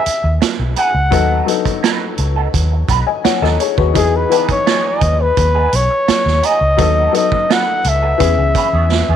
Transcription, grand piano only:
0, 0, Header, 1, 2, 480
1, 0, Start_track
1, 0, Key_signature, 4, "major"
1, 0, Tempo, 708383
1, 759, Time_signature, 4, 2, 24, 8
1, 6206, End_track
2, 0, Start_track
2, 0, Title_t, "Grand piano"
2, 0, Program_c, 0, 0
2, 0, Control_c, 0, 64, 127
2, 0, Note_on_c, 0, 52, 65
2, 0, Note_on_c, 0, 59, 55
2, 0, Note_on_c, 0, 63, 58
2, 0, Note_on_c, 0, 67, 56
2, 0, Note_on_c, 0, 68, 72
2, 750, Note_on_c, 0, 54, 64
2, 755, Note_off_c, 0, 59, 0
2, 755, Note_on_c, 0, 59, 57
2, 761, Note_off_c, 0, 63, 0
2, 761, Note_on_c, 0, 63, 58
2, 765, Note_on_c, 0, 69, 68
2, 767, Control_c, 0, 64, 0
2, 769, Note_off_c, 0, 52, 0
2, 773, Note_off_c, 0, 68, 0
2, 774, Note_off_c, 0, 67, 0
2, 905, Control_c, 0, 64, 127
2, 924, Note_off_c, 0, 54, 0
2, 926, Note_off_c, 0, 59, 0
2, 930, Note_off_c, 0, 63, 0
2, 932, Note_off_c, 0, 69, 0
2, 987, Note_on_c, 0, 54, 62
2, 992, Note_on_c, 0, 59, 58
2, 999, Note_on_c, 0, 63, 62
2, 1003, Note_on_c, 0, 69, 70
2, 1672, Note_off_c, 0, 54, 0
2, 1674, Note_off_c, 0, 59, 0
2, 1678, Note_off_c, 0, 63, 0
2, 1680, Note_off_c, 0, 69, 0
2, 2078, Note_on_c, 0, 80, 60
2, 2082, Note_on_c, 0, 75, 50
2, 2193, Note_off_c, 0, 80, 0
2, 2194, Note_off_c, 0, 75, 0
2, 2197, Note_on_c, 0, 78, 61
2, 2201, Note_on_c, 0, 73, 51
2, 2312, Note_off_c, 0, 78, 0
2, 2314, Note_off_c, 0, 73, 0
2, 2319, Note_on_c, 0, 75, 61
2, 2324, Note_on_c, 0, 69, 55
2, 2433, Note_off_c, 0, 75, 0
2, 2435, Note_off_c, 0, 69, 0
2, 2438, Note_on_c, 0, 73, 64
2, 2440, Note_on_c, 0, 68, 52
2, 2553, Note_off_c, 0, 73, 0
2, 2554, Note_off_c, 0, 68, 0
2, 2558, Note_on_c, 0, 71, 58
2, 2561, Note_on_c, 0, 66, 51
2, 2666, Note_on_c, 0, 52, 64
2, 2672, Note_on_c, 0, 59, 62
2, 2678, Note_on_c, 0, 63, 63
2, 2682, Note_on_c, 0, 68, 73
2, 2687, Control_c, 0, 64, 0
2, 2787, Note_off_c, 0, 71, 0
2, 2788, Note_off_c, 0, 66, 0
2, 2790, Control_c, 0, 64, 127
2, 2842, Note_off_c, 0, 52, 0
2, 2845, Note_off_c, 0, 59, 0
2, 2848, Note_off_c, 0, 63, 0
2, 2850, Note_off_c, 0, 68, 0
2, 2909, Note_on_c, 0, 52, 63
2, 2916, Note_on_c, 0, 59, 63
2, 2920, Note_on_c, 0, 63, 55
2, 2926, Note_on_c, 0, 71, 71
2, 3593, Note_off_c, 0, 52, 0
2, 3596, Note_off_c, 0, 59, 0
2, 3598, Note_off_c, 0, 63, 0
2, 3601, Note_off_c, 0, 71, 0
2, 4587, Note_on_c, 0, 54, 66
2, 4593, Note_on_c, 0, 59, 58
2, 4599, Note_on_c, 0, 63, 61
2, 4604, Note_on_c, 0, 69, 74
2, 4608, Control_c, 0, 64, 0
2, 4718, Control_c, 0, 64, 127
2, 4763, Note_off_c, 0, 54, 0
2, 4766, Note_off_c, 0, 59, 0
2, 4768, Note_off_c, 0, 63, 0
2, 4771, Note_off_c, 0, 69, 0
2, 4825, Note_on_c, 0, 54, 60
2, 4831, Note_on_c, 0, 59, 58
2, 4836, Note_on_c, 0, 63, 57
2, 4842, Note_on_c, 0, 69, 75
2, 5510, Note_off_c, 0, 54, 0
2, 5513, Note_off_c, 0, 59, 0
2, 5516, Note_off_c, 0, 63, 0
2, 5519, Note_off_c, 0, 69, 0
2, 5541, Note_on_c, 0, 52, 75
2, 5547, Note_on_c, 0, 59, 67
2, 5555, Note_on_c, 0, 61, 64
2, 5558, Note_on_c, 0, 68, 76
2, 5567, Control_c, 0, 64, 0
2, 5674, Control_c, 0, 64, 127
2, 6206, Note_off_c, 0, 52, 0
2, 6206, Note_off_c, 0, 59, 0
2, 6206, Note_off_c, 0, 61, 0
2, 6206, Note_off_c, 0, 68, 0
2, 6206, End_track
0, 0, End_of_file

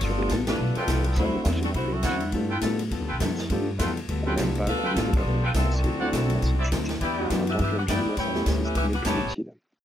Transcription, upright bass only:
0, 0, Header, 1, 3, 480
1, 0, Start_track
1, 0, Tempo, 291687
1, 26, Time_signature, 4, 2, 24, 8
1, 15378, End_track
2, 0, Start_track
2, 0, Title_t, "Upright bass"
2, 0, Program_c, 0, 32
2, 13, Note_on_c, 0, 31, 80
2, 484, Note_off_c, 0, 31, 0
2, 490, Note_on_c, 0, 33, 91
2, 957, Note_off_c, 0, 33, 0
2, 967, Note_on_c, 0, 35, 90
2, 1239, Note_off_c, 0, 35, 0
2, 1444, Note_on_c, 0, 36, 93
2, 1906, Note_off_c, 0, 36, 0
2, 1916, Note_on_c, 0, 38, 85
2, 2192, Note_off_c, 0, 38, 0
2, 2389, Note_on_c, 0, 40, 90
2, 2860, Note_off_c, 0, 40, 0
2, 2870, Note_on_c, 0, 36, 90
2, 3334, Note_off_c, 0, 36, 0
2, 3344, Note_on_c, 0, 40, 88
2, 3820, Note_off_c, 0, 40, 0
2, 3830, Note_on_c, 0, 43, 79
2, 4293, Note_off_c, 0, 43, 0
2, 4302, Note_on_c, 0, 45, 84
2, 4782, Note_off_c, 0, 45, 0
2, 4794, Note_on_c, 0, 40, 84
2, 4944, Note_off_c, 0, 40, 0
2, 4944, Note_on_c, 0, 38, 61
2, 5097, Note_off_c, 0, 38, 0
2, 5107, Note_on_c, 0, 35, 58
2, 5258, Note_off_c, 0, 35, 0
2, 5268, Note_on_c, 0, 41, 88
2, 5744, Note_off_c, 0, 41, 0
2, 5759, Note_on_c, 0, 43, 81
2, 6229, Note_off_c, 0, 43, 0
2, 6239, Note_on_c, 0, 40, 84
2, 6709, Note_off_c, 0, 40, 0
2, 6718, Note_on_c, 0, 38, 86
2, 7188, Note_off_c, 0, 38, 0
2, 7196, Note_on_c, 0, 36, 88
2, 7667, Note_off_c, 0, 36, 0
2, 7680, Note_on_c, 0, 38, 86
2, 8150, Note_off_c, 0, 38, 0
2, 8166, Note_on_c, 0, 33, 87
2, 8621, Note_off_c, 0, 33, 0
2, 8631, Note_on_c, 0, 35, 83
2, 9105, Note_off_c, 0, 35, 0
2, 9121, Note_on_c, 0, 36, 96
2, 9591, Note_off_c, 0, 36, 0
2, 9603, Note_on_c, 0, 38, 76
2, 10072, Note_off_c, 0, 38, 0
2, 10083, Note_on_c, 0, 35, 90
2, 10553, Note_off_c, 0, 35, 0
2, 10568, Note_on_c, 0, 36, 81
2, 11036, Note_off_c, 0, 36, 0
2, 11057, Note_on_c, 0, 38, 78
2, 11521, Note_off_c, 0, 38, 0
2, 11539, Note_on_c, 0, 40, 87
2, 12003, Note_off_c, 0, 40, 0
2, 12016, Note_on_c, 0, 42, 87
2, 12483, Note_off_c, 0, 42, 0
2, 12491, Note_on_c, 0, 43, 84
2, 12961, Note_off_c, 0, 43, 0
2, 12973, Note_on_c, 0, 42, 82
2, 13234, Note_off_c, 0, 42, 0
2, 13441, Note_on_c, 0, 40, 87
2, 13913, Note_off_c, 0, 40, 0
2, 13923, Note_on_c, 0, 38, 91
2, 14394, Note_off_c, 0, 38, 0
2, 14404, Note_on_c, 0, 37, 83
2, 14881, Note_off_c, 0, 37, 0
2, 14888, Note_on_c, 0, 40, 91
2, 15049, Note_off_c, 0, 40, 0
2, 15049, Note_on_c, 0, 37, 60
2, 15199, Note_off_c, 0, 37, 0
2, 15208, Note_on_c, 0, 33, 56
2, 15366, Note_off_c, 0, 33, 0
2, 15378, End_track
3, 0, Start_track
3, 0, Title_t, "Muted upright bass strokes"
3, 1248, Note_on_c, 9, 29, 40
3, 1412, Note_off_c, 9, 29, 0
3, 2223, Note_on_c, 9, 29, 39
3, 2387, Note_off_c, 9, 29, 0
3, 13244, Note_on_c, 9, 29, 35
3, 13408, Note_off_c, 9, 29, 0
3, 15378, End_track
0, 0, End_of_file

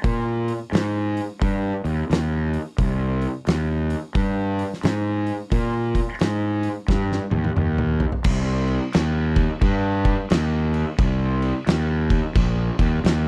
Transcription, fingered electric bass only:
0, 0, Header, 1, 2, 480
1, 0, Start_track
1, 0, Key_signature, -3, "minor"
1, 0, Tempo, 684151
1, 29, Time_signature, 4, 2, 24, 8
1, 9317, End_track
2, 0, Start_track
2, 0, Title_t, "Fingered electric bass"
2, 0, Program_c, 0, 33
2, 29, Note_on_c, 0, 46, 85
2, 357, Note_off_c, 0, 46, 0
2, 507, Note_on_c, 0, 44, 83
2, 835, Note_off_c, 0, 44, 0
2, 994, Note_on_c, 0, 43, 86
2, 1201, Note_off_c, 0, 43, 0
2, 1293, Note_on_c, 0, 39, 88
2, 1415, Note_off_c, 0, 39, 0
2, 1471, Note_on_c, 0, 39, 92
2, 1799, Note_off_c, 0, 39, 0
2, 1955, Note_on_c, 0, 36, 83
2, 2282, Note_off_c, 0, 36, 0
2, 2436, Note_on_c, 0, 39, 89
2, 2762, Note_off_c, 0, 39, 0
2, 2914, Note_on_c, 0, 43, 88
2, 3241, Note_off_c, 0, 43, 0
2, 3392, Note_on_c, 0, 44, 100
2, 3719, Note_off_c, 0, 44, 0
2, 3872, Note_on_c, 0, 46, 96
2, 4199, Note_off_c, 0, 46, 0
2, 4355, Note_on_c, 0, 44, 87
2, 4681, Note_off_c, 0, 44, 0
2, 4829, Note_on_c, 0, 43, 88
2, 5037, Note_off_c, 0, 43, 0
2, 5139, Note_on_c, 0, 39, 86
2, 5258, Note_off_c, 0, 39, 0
2, 5318, Note_on_c, 0, 39, 96
2, 5642, Note_off_c, 0, 39, 0
2, 5787, Note_on_c, 0, 36, 97
2, 6158, Note_off_c, 0, 36, 0
2, 6277, Note_on_c, 0, 39, 100
2, 6643, Note_off_c, 0, 39, 0
2, 6746, Note_on_c, 0, 43, 90
2, 7116, Note_off_c, 0, 43, 0
2, 7232, Note_on_c, 0, 39, 92
2, 7600, Note_off_c, 0, 39, 0
2, 7707, Note_on_c, 0, 36, 84
2, 8077, Note_off_c, 0, 36, 0
2, 8187, Note_on_c, 0, 39, 86
2, 8558, Note_off_c, 0, 39, 0
2, 8668, Note_on_c, 0, 34, 98
2, 8903, Note_off_c, 0, 34, 0
2, 8974, Note_on_c, 0, 39, 90
2, 9110, Note_off_c, 0, 39, 0
2, 9149, Note_on_c, 0, 39, 94
2, 9317, Note_off_c, 0, 39, 0
2, 9317, End_track
0, 0, End_of_file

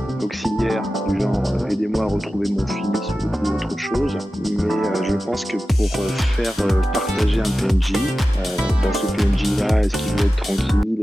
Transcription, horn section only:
0, 0, Header, 1, 2, 480
1, 0, Start_track
1, 0, Key_signature, 0, "major"
1, 0, Tempo, 500000
1, 1627, Time_signature, 4, 2, 24, 8
1, 10397, End_track
2, 0, Start_track
2, 0, Title_t, "Horn section"
2, 0, Program_c, 0, 61
2, 0, Note_on_c, 0, 67, 84
2, 110, Note_off_c, 0, 67, 0
2, 561, Note_on_c, 0, 64, 86
2, 1040, Note_off_c, 0, 64, 0
2, 2956, Note_on_c, 0, 69, 85
2, 3102, Note_off_c, 0, 69, 0
2, 3306, Note_on_c, 0, 66, 85
2, 3468, Note_off_c, 0, 66, 0
2, 3677, Note_on_c, 0, 67, 88
2, 4026, Note_off_c, 0, 67, 0
2, 4507, Note_on_c, 0, 64, 88
2, 4879, Note_off_c, 0, 64, 0
2, 6799, Note_on_c, 0, 69, 90
2, 6944, Note_off_c, 0, 69, 0
2, 7628, Note_on_c, 0, 67, 95
2, 7790, Note_off_c, 0, 67, 0
2, 8244, Note_on_c, 0, 64, 97
2, 8721, Note_off_c, 0, 64, 0
2, 10397, End_track
0, 0, End_of_file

